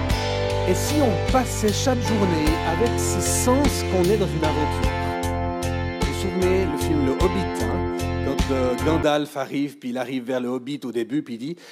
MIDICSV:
0, 0, Header, 1, 6, 480
1, 0, Start_track
1, 0, Tempo, 790514
1, 61, Time_signature, 6, 3, 24, 8
1, 5482, End_track
2, 0, Start_track
2, 0, Title_t, "Tonewheel organ"
2, 0, Program_c, 0, 16
2, 0, Note_on_c, 0, 74, 57
2, 59, Note_on_c, 0, 79, 58
2, 60, Note_on_c, 0, 83, 73
2, 61, Note_on_c, 0, 69, 64
2, 1467, Note_off_c, 0, 74, 0
2, 1479, Note_off_c, 0, 79, 0
2, 1480, Note_off_c, 0, 83, 0
2, 1495, Note_on_c, 0, 72, 60
2, 1495, Note_on_c, 0, 77, 63
2, 1496, Note_on_c, 0, 84, 65
2, 2908, Note_off_c, 0, 69, 0
2, 2918, Note_off_c, 0, 72, 0
2, 2918, Note_off_c, 0, 77, 0
2, 2919, Note_off_c, 0, 84, 0
2, 2932, Note_on_c, 0, 72, 52
2, 2935, Note_on_c, 0, 69, 61
2, 2936, Note_on_c, 0, 77, 58
2, 2937, Note_on_c, 0, 84, 63
2, 4362, Note_off_c, 0, 77, 0
2, 4364, Note_on_c, 0, 76, 55
2, 5482, Note_off_c, 0, 69, 0
2, 5482, Note_off_c, 0, 72, 0
2, 5482, Note_off_c, 0, 76, 0
2, 5482, Note_off_c, 0, 84, 0
2, 5482, End_track
3, 0, Start_track
3, 0, Title_t, "Twelve-string acoustic guitar"
3, 0, Program_c, 1, 25
3, 55, Note_on_c, 1, 55, 96
3, 58, Note_on_c, 1, 59, 101
3, 64, Note_on_c, 1, 62, 91
3, 69, Note_on_c, 1, 69, 98
3, 519, Note_off_c, 1, 55, 0
3, 522, Note_off_c, 1, 59, 0
3, 526, Note_on_c, 1, 55, 62
3, 530, Note_on_c, 1, 59, 72
3, 532, Note_off_c, 1, 62, 0
3, 540, Note_on_c, 1, 62, 74
3, 542, Note_off_c, 1, 69, 0
3, 544, Note_on_c, 1, 69, 77
3, 759, Note_off_c, 1, 69, 0
3, 765, Note_off_c, 1, 62, 0
3, 766, Note_on_c, 1, 69, 72
3, 770, Note_off_c, 1, 59, 0
3, 771, Note_off_c, 1, 55, 0
3, 773, Note_on_c, 1, 62, 75
3, 777, Note_on_c, 1, 59, 67
3, 780, Note_on_c, 1, 55, 63
3, 1246, Note_off_c, 1, 69, 0
3, 1248, Note_on_c, 1, 69, 59
3, 1253, Note_off_c, 1, 62, 0
3, 1256, Note_off_c, 1, 59, 0
3, 1257, Note_off_c, 1, 55, 0
3, 1263, Note_on_c, 1, 62, 54
3, 1270, Note_on_c, 1, 59, 51
3, 1488, Note_on_c, 1, 53, 82
3, 1491, Note_off_c, 1, 69, 0
3, 1494, Note_off_c, 1, 59, 0
3, 1496, Note_on_c, 1, 60, 94
3, 1497, Note_off_c, 1, 62, 0
3, 1500, Note_on_c, 1, 65, 86
3, 1504, Note_on_c, 1, 69, 102
3, 1960, Note_off_c, 1, 53, 0
3, 1967, Note_on_c, 1, 53, 63
3, 1969, Note_off_c, 1, 60, 0
3, 1974, Note_off_c, 1, 65, 0
3, 1976, Note_on_c, 1, 60, 66
3, 1978, Note_off_c, 1, 69, 0
3, 1982, Note_on_c, 1, 65, 70
3, 1987, Note_on_c, 1, 69, 70
3, 2204, Note_off_c, 1, 69, 0
3, 2209, Note_off_c, 1, 65, 0
3, 2210, Note_off_c, 1, 53, 0
3, 2211, Note_on_c, 1, 69, 72
3, 2215, Note_off_c, 1, 60, 0
3, 2217, Note_on_c, 1, 65, 64
3, 2223, Note_on_c, 1, 60, 68
3, 2228, Note_on_c, 1, 53, 61
3, 2688, Note_off_c, 1, 69, 0
3, 2694, Note_off_c, 1, 65, 0
3, 2695, Note_on_c, 1, 69, 49
3, 2697, Note_off_c, 1, 60, 0
3, 2700, Note_off_c, 1, 53, 0
3, 2706, Note_on_c, 1, 65, 51
3, 2717, Note_on_c, 1, 60, 42
3, 2926, Note_off_c, 1, 60, 0
3, 2928, Note_on_c, 1, 53, 78
3, 2930, Note_off_c, 1, 65, 0
3, 2934, Note_off_c, 1, 69, 0
3, 2934, Note_on_c, 1, 60, 90
3, 2938, Note_on_c, 1, 65, 87
3, 2943, Note_on_c, 1, 69, 97
3, 3404, Note_off_c, 1, 53, 0
3, 3411, Note_off_c, 1, 60, 0
3, 3411, Note_on_c, 1, 53, 55
3, 3415, Note_off_c, 1, 65, 0
3, 3418, Note_off_c, 1, 69, 0
3, 3418, Note_on_c, 1, 60, 68
3, 3427, Note_on_c, 1, 65, 64
3, 3434, Note_on_c, 1, 69, 64
3, 3640, Note_off_c, 1, 69, 0
3, 3645, Note_off_c, 1, 65, 0
3, 3647, Note_on_c, 1, 69, 78
3, 3650, Note_off_c, 1, 60, 0
3, 3652, Note_off_c, 1, 53, 0
3, 3652, Note_on_c, 1, 65, 68
3, 3657, Note_on_c, 1, 60, 71
3, 3662, Note_on_c, 1, 53, 57
3, 4117, Note_off_c, 1, 69, 0
3, 4123, Note_off_c, 1, 65, 0
3, 4124, Note_on_c, 1, 69, 47
3, 4130, Note_on_c, 1, 65, 45
3, 4136, Note_off_c, 1, 60, 0
3, 4139, Note_off_c, 1, 53, 0
3, 4143, Note_on_c, 1, 60, 40
3, 4367, Note_off_c, 1, 60, 0
3, 4370, Note_off_c, 1, 69, 0
3, 4371, Note_on_c, 1, 53, 89
3, 4373, Note_off_c, 1, 65, 0
3, 4375, Note_on_c, 1, 60, 84
3, 4379, Note_on_c, 1, 65, 89
3, 4386, Note_on_c, 1, 69, 88
3, 4836, Note_off_c, 1, 53, 0
3, 4843, Note_off_c, 1, 60, 0
3, 4843, Note_on_c, 1, 53, 56
3, 4850, Note_on_c, 1, 60, 66
3, 4851, Note_off_c, 1, 65, 0
3, 4857, Note_off_c, 1, 69, 0
3, 4858, Note_on_c, 1, 65, 65
3, 4865, Note_on_c, 1, 69, 61
3, 5079, Note_off_c, 1, 69, 0
3, 5084, Note_off_c, 1, 60, 0
3, 5086, Note_off_c, 1, 65, 0
3, 5087, Note_on_c, 1, 69, 74
3, 5092, Note_off_c, 1, 53, 0
3, 5092, Note_on_c, 1, 60, 61
3, 5093, Note_on_c, 1, 65, 64
3, 5099, Note_on_c, 1, 53, 56
3, 5482, Note_off_c, 1, 53, 0
3, 5482, Note_off_c, 1, 60, 0
3, 5482, Note_off_c, 1, 65, 0
3, 5482, Note_off_c, 1, 69, 0
3, 5482, End_track
4, 0, Start_track
4, 0, Title_t, "Clean electric guitar"
4, 0, Program_c, 2, 27
4, 1266, Note_on_c, 2, 55, 70
4, 1482, Note_off_c, 2, 55, 0
4, 2708, Note_on_c, 2, 53, 64
4, 2920, Note_off_c, 2, 53, 0
4, 3886, Note_on_c, 2, 53, 68
4, 3896, Note_on_c, 2, 60, 68
4, 3900, Note_on_c, 2, 65, 70
4, 3905, Note_on_c, 2, 69, 69
4, 4357, Note_off_c, 2, 53, 0
4, 4362, Note_off_c, 2, 60, 0
4, 4364, Note_off_c, 2, 65, 0
4, 4366, Note_off_c, 2, 69, 0
4, 5332, Note_on_c, 2, 53, 64
4, 5342, Note_on_c, 2, 60, 78
4, 5350, Note_on_c, 2, 65, 77
4, 5356, Note_on_c, 2, 69, 71
4, 5482, Note_off_c, 2, 53, 0
4, 5482, Note_off_c, 2, 60, 0
4, 5482, Note_off_c, 2, 65, 0
4, 5482, Note_off_c, 2, 69, 0
4, 5482, End_track
5, 0, Start_track
5, 0, Title_t, "Picked electric bass"
5, 0, Program_c, 3, 34
5, 62, Note_on_c, 3, 31, 96
5, 270, Note_off_c, 3, 31, 0
5, 305, Note_on_c, 3, 31, 84
5, 511, Note_off_c, 3, 31, 0
5, 535, Note_on_c, 3, 31, 78
5, 745, Note_off_c, 3, 31, 0
5, 780, Note_on_c, 3, 31, 95
5, 988, Note_off_c, 3, 31, 0
5, 1017, Note_on_c, 3, 31, 89
5, 1435, Note_off_c, 3, 31, 0
5, 1496, Note_on_c, 3, 29, 100
5, 1705, Note_off_c, 3, 29, 0
5, 1726, Note_on_c, 3, 29, 95
5, 1939, Note_off_c, 3, 29, 0
5, 1976, Note_on_c, 3, 29, 75
5, 2184, Note_off_c, 3, 29, 0
5, 2214, Note_on_c, 3, 41, 89
5, 2423, Note_off_c, 3, 41, 0
5, 2453, Note_on_c, 3, 38, 85
5, 2662, Note_off_c, 3, 38, 0
5, 2693, Note_on_c, 3, 29, 92
5, 2902, Note_off_c, 3, 29, 0
5, 2936, Note_on_c, 3, 29, 89
5, 3083, Note_off_c, 3, 29, 0
5, 3174, Note_on_c, 3, 29, 84
5, 3321, Note_off_c, 3, 29, 0
5, 3414, Note_on_c, 3, 29, 78
5, 3561, Note_off_c, 3, 29, 0
5, 3654, Note_on_c, 3, 29, 90
5, 3802, Note_off_c, 3, 29, 0
5, 3894, Note_on_c, 3, 29, 85
5, 4042, Note_off_c, 3, 29, 0
5, 4133, Note_on_c, 3, 29, 82
5, 4282, Note_off_c, 3, 29, 0
5, 4376, Note_on_c, 3, 29, 87
5, 4524, Note_off_c, 3, 29, 0
5, 4616, Note_on_c, 3, 29, 81
5, 4764, Note_off_c, 3, 29, 0
5, 4859, Note_on_c, 3, 29, 74
5, 5007, Note_off_c, 3, 29, 0
5, 5097, Note_on_c, 3, 29, 93
5, 5246, Note_off_c, 3, 29, 0
5, 5338, Note_on_c, 3, 29, 79
5, 5482, Note_off_c, 3, 29, 0
5, 5482, End_track
6, 0, Start_track
6, 0, Title_t, "Drums"
6, 62, Note_on_c, 9, 36, 111
6, 62, Note_on_c, 9, 49, 100
6, 68, Note_on_c, 9, 54, 95
6, 123, Note_off_c, 9, 36, 0
6, 123, Note_off_c, 9, 49, 0
6, 129, Note_off_c, 9, 54, 0
6, 303, Note_on_c, 9, 51, 69
6, 364, Note_off_c, 9, 51, 0
6, 542, Note_on_c, 9, 51, 70
6, 546, Note_on_c, 9, 54, 95
6, 603, Note_off_c, 9, 51, 0
6, 607, Note_off_c, 9, 54, 0
6, 780, Note_on_c, 9, 36, 85
6, 781, Note_on_c, 9, 51, 97
6, 783, Note_on_c, 9, 38, 109
6, 841, Note_off_c, 9, 36, 0
6, 842, Note_off_c, 9, 51, 0
6, 843, Note_off_c, 9, 38, 0
6, 1021, Note_on_c, 9, 51, 71
6, 1022, Note_on_c, 9, 54, 116
6, 1082, Note_off_c, 9, 51, 0
6, 1083, Note_off_c, 9, 54, 0
6, 1261, Note_on_c, 9, 51, 78
6, 1322, Note_off_c, 9, 51, 0
6, 1498, Note_on_c, 9, 36, 107
6, 1499, Note_on_c, 9, 51, 92
6, 1499, Note_on_c, 9, 54, 107
6, 1559, Note_off_c, 9, 36, 0
6, 1560, Note_off_c, 9, 51, 0
6, 1560, Note_off_c, 9, 54, 0
6, 1617, Note_on_c, 9, 54, 36
6, 1678, Note_off_c, 9, 54, 0
6, 1738, Note_on_c, 9, 51, 74
6, 1799, Note_off_c, 9, 51, 0
6, 1975, Note_on_c, 9, 54, 101
6, 1977, Note_on_c, 9, 51, 64
6, 2036, Note_off_c, 9, 54, 0
6, 2038, Note_off_c, 9, 51, 0
6, 2213, Note_on_c, 9, 51, 101
6, 2214, Note_on_c, 9, 38, 119
6, 2215, Note_on_c, 9, 36, 82
6, 2274, Note_off_c, 9, 51, 0
6, 2275, Note_off_c, 9, 38, 0
6, 2276, Note_off_c, 9, 36, 0
6, 2332, Note_on_c, 9, 54, 32
6, 2393, Note_off_c, 9, 54, 0
6, 2453, Note_on_c, 9, 54, 108
6, 2454, Note_on_c, 9, 51, 73
6, 2513, Note_off_c, 9, 54, 0
6, 2515, Note_off_c, 9, 51, 0
6, 2692, Note_on_c, 9, 54, 30
6, 2697, Note_on_c, 9, 51, 72
6, 2753, Note_off_c, 9, 54, 0
6, 2757, Note_off_c, 9, 51, 0
6, 2936, Note_on_c, 9, 36, 107
6, 2939, Note_on_c, 9, 42, 73
6, 2997, Note_off_c, 9, 36, 0
6, 3000, Note_off_c, 9, 42, 0
6, 3177, Note_on_c, 9, 42, 59
6, 3237, Note_off_c, 9, 42, 0
6, 3417, Note_on_c, 9, 42, 54
6, 3478, Note_off_c, 9, 42, 0
6, 3654, Note_on_c, 9, 42, 72
6, 3655, Note_on_c, 9, 36, 77
6, 3656, Note_on_c, 9, 38, 107
6, 3715, Note_off_c, 9, 42, 0
6, 3716, Note_off_c, 9, 36, 0
6, 3716, Note_off_c, 9, 38, 0
6, 3898, Note_on_c, 9, 42, 56
6, 3959, Note_off_c, 9, 42, 0
6, 4135, Note_on_c, 9, 42, 60
6, 4196, Note_off_c, 9, 42, 0
6, 4375, Note_on_c, 9, 36, 98
6, 4375, Note_on_c, 9, 42, 73
6, 4436, Note_off_c, 9, 36, 0
6, 4436, Note_off_c, 9, 42, 0
6, 4614, Note_on_c, 9, 42, 60
6, 4675, Note_off_c, 9, 42, 0
6, 4854, Note_on_c, 9, 42, 51
6, 4915, Note_off_c, 9, 42, 0
6, 5094, Note_on_c, 9, 42, 79
6, 5095, Note_on_c, 9, 36, 80
6, 5095, Note_on_c, 9, 38, 104
6, 5154, Note_off_c, 9, 42, 0
6, 5155, Note_off_c, 9, 38, 0
6, 5156, Note_off_c, 9, 36, 0
6, 5332, Note_on_c, 9, 42, 57
6, 5393, Note_off_c, 9, 42, 0
6, 5482, End_track
0, 0, End_of_file